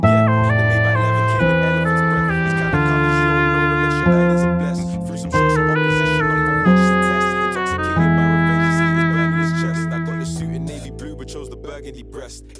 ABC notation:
X:1
M:6/8
L:1/16
Q:3/8=45
K:Am
V:1 name="Oboe"
e c d2 c2 B2 A2 G2 | F8- F2 z2 | ^B A =B2 A2 ^G4 ^F ^D | E8- E2 z2 |]
V:2 name="Nylon-string guitar" clef=bass
A,,6 [E,C]6 | D,6 [F,C]6 | ^D,6 [^F,^B,]6 | [E,^G,B,]12 |]